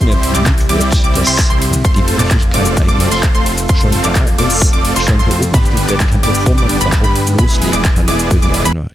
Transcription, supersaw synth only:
0.00 G3 C4 E4 G4 C5
0.35 G3 C4 E4 G4 D5
0.69 G3 C4 E4 G4 D5
1.04 G3 C4 E4 G4 D5
1.27 G3 C4 E4 G4 C5
1.50 G3 C4 E4 G4 C5
1.85 A3 C4 F4 A4 C5
2.19 A3 C4 F4 A4 D5
2.54 A3 C4 F4 A4 D5
2.88 A3 C4 F4 A4 D5
3.12 A3 C4 F4 A4 C5
3.35 A3 C4 F4 A4 C5
3.69 A3 C4 F4 A4 C5
4.04 A3 C4 F4 A4 D5
4.38 A3 C4 F4 A4 D5
4.73 A3 C4 F4 A4 D5
4.96 A3 C4 F4 A4 C5
5.19 A3 C4 F4 A4 C5
5.54 G3 B3 D4 G4 B4
5.88 G3 B3 D4 G4 D5
6.23 G3 B3 D4 G4 D5
6.58 G3 B3 D4 G4 D5
6.81 G3 B3 D4 G4 B4
7.04 G3 B3 D4 G4 B4
7.39 G#3 B3 E4 G#4 B4
7.73 G#3 B3 E4 G#4 D5
8.08 G#3 B3 E4 G#4 D5
8.42 G#3 B3 E4 G#4 D5
8.65 G#3 B3 E4 G#4 B4

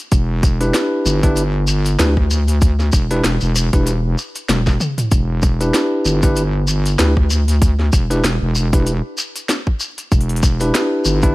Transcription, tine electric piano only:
0.61 D4 E4 G4 B4
1.23 D4 E4 G4 B4
1.99 D4 E4 G4 B4
3.11 D4 E4 G4 B4
3.73 D4 E4 G4 B4
5.61 D4 E4 G4 B4
6.23 D4 E4 G4 B4
6.99 D4 E4 G4 B4
8.10 D4 E4 G4 B4
8.73 D4 E4 G4 B4
10.61 D4 E4 G4 B4
11.23 D4 E4 G4 B4

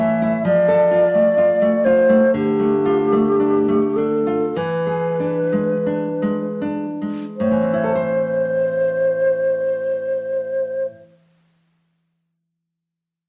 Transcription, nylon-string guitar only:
Already playing: A2 A3
0.00 E3
0.22 E4
0.45 F3
0.68 A4
0.91 F4
1.14 A3
1.38 F4
1.62 A3
1.86 F4
2.09 A3
2.34 D3
2.60 A3
2.85 F4
3.12 A3
3.40 D4
3.68 A3
3.98 D4
4.27 F4
4.56 E3
4.87 G#4
5.20 D4
5.52 G#3
5.86 D4
6.22 G#3
6.62 D4
7.02 G#3
7.40 A2
7.51 E3
7.62 C4
7.73 E4
7.84 A4
7.95 C5

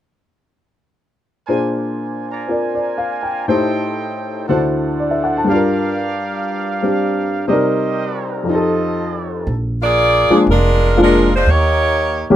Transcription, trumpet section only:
1.47 A#4 C5 D5 G#5
2.31 D5 F5 A#5
3.48 A4 C5 D#5 G5
4.48 A4 C5 D5 F#5
5.48 G4 A#4 D5 F5
7.47 G4 A#4 C5 D#5
7.98 G5
8.23 A#5
8.47 F4 A4 C5 D#5

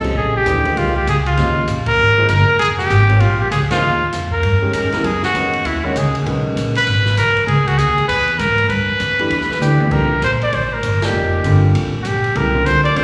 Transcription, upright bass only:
Already playing: C2
0.15 A#1
0.46 D#2
0.77 C2
1.07 C#2
1.38 D#2
1.68 A#1
1.86 muted upright bass stroke
1.99 G#1
2.29 G1
2.48 muted upright bass stroke
2.60 F1
2.90 G#1
3.20 A#1
3.51 C#2
3.71 muted upright bass stroke
3.82 D#2
4.12 F2
4.43 G2
4.73 G#2
4.93 muted upright bass stroke
5.04 F#2
5.34 E2
5.65 D#2
5.96 C#2
6.26 B1
6.56 A#1
6.87 G#1
7.17 B1
7.37 muted upright bass stroke
7.47 C#2
7.78 D#2
8.09 E2
8.39 G#2
8.69 G2
8.88 muted upright bass stroke
9.00 F2
9.30 E2
9.49 muted upright bass stroke
9.60 D2
9.91 C2
10.22 A#1
10.53 A1
10.83 G1
11.13 F1
11.44 G1
11.75 A1
11.94 muted upright bass stroke
12.05 A#1
12.35 C2
12.66 D2
12.96 F2

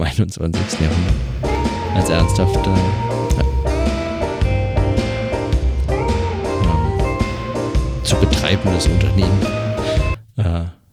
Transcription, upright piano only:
1.43 D4 E4 G4 A#4
1.98 D4 E4 G4 A#4
2.54 D4 E4 G4 A#4
3.09 D4 E4 G4 C5
3.65 D4 E4 G4 A#4
4.21 D4 E4 G4 A#4
4.76 D4 E4 G4 A#4
5.32 D4 E4 G4 A#4
5.88 D4 E4 G4 C5
6.44 D4 E4 G4 A#4
6.99 D4 E4 G4 A#4
7.54 D4 E4 G4 A#4
8.10 D4 E4 G4 C5
8.66 D4 E4 G4 A#4
9.21 D4 E4 G4 A#4
9.77 D4 E4 G4 A#4

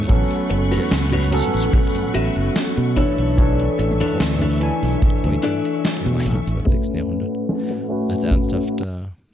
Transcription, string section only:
Already playing: A3 C#6
0.09 F#5 B5
2.97 E5
6.66 A2 A3 C#4 B4 F#5

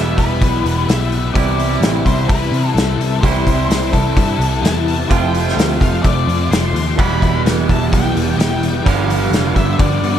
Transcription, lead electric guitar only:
Already playing: E5
0.17 B4
0.88 E5
1.34 D5
2.07 C5
2.28 B4
2.74 A4
3.21 C5
3.69 C5
3.93 A4
4.62 A5
5.10 G5
5.81 F5
6.03 D5
6.51 C6
6.99 B5
7.70 A5
7.93 G5
8.40 G5
8.87 F5
9.56 E5
9.80 D5

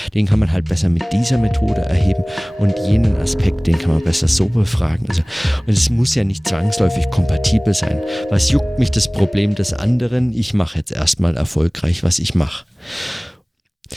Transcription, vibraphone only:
1.01 A#4 F5
1.69 G4 D#5
2.65 B4
2.72 D#4 C5
3.06 C4 G#4
6.45 A#4 F5
7.14 G4 D#5
7.83 D#4 C5
8.51 G#4 D#5
9.20 F4 D5
9.72 D#4 C5

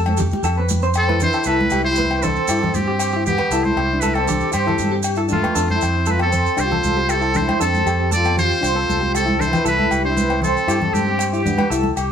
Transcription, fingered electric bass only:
Already playing: F2
0.43 F2
1.46 C2
1.72 C2
2.48 G2
2.74 G2
3.51 C2
3.77 C2
4.54 G2
4.79 G2
5.56 F2
5.82 F2
6.58 C2
6.84 C2
7.61 F2
7.86 F2
8.63 C2
8.90 C2
9.65 C2
9.91 C2
10.68 G2
10.94 G2
11.70 C2
11.97 C2

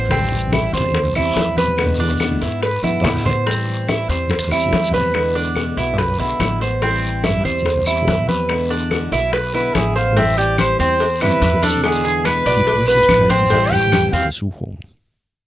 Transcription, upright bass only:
Already playing: A1
0.73 E2
1.36 E2
2.41 G#2
2.83 G#2
3.04 A2
4.09 E2
4.72 E2
5.77 B1
6.19 B1
6.40 A1
7.45 E2
8.08 E2
9.12 B1
9.75 A1
10.80 E2
11.42 E2
12.46 B1
13.09 A1
14.13 E2

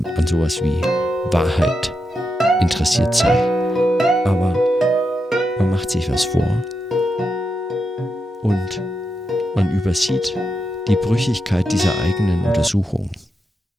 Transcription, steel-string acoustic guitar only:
0.04 F#2 F#4
0.57 A#4
0.84 F#3 F#4
1.36 A#4
1.64 C#3
2.16 F#4
2.43 G#2
2.94 A#2
3.23 B2 F#3 D#4 F#4 B4
3.75 B4
4.02 F#3 F#4
4.54 B4
4.82 F#3
5.33 F#4
5.60 F#3
6.12 F#4
6.39 F#2 F#4
6.91 A#4
7.18 F#3 F#4
7.70 A#4
7.98 C#3
8.50 F#4
8.77 F#3
9.29 A#4
9.56 F#2 F#4
10.08 A#4
10.35 F#3 F#4
10.88 A#4
11.15 C#3
11.66 D#4
11.79 F#4
11.94 G#2
12.44 A#2

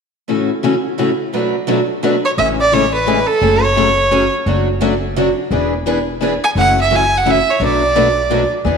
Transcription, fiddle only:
2.25 C#5
2.38 E5
2.61 D5
2.74 C#5
2.94 B4
3.27 A4
3.63 C#5
6.44 G#5
6.58 F#5
6.81 E5
6.96 G#5
7.17 F#5
7.31 E5
7.50 C#5
7.66 D5

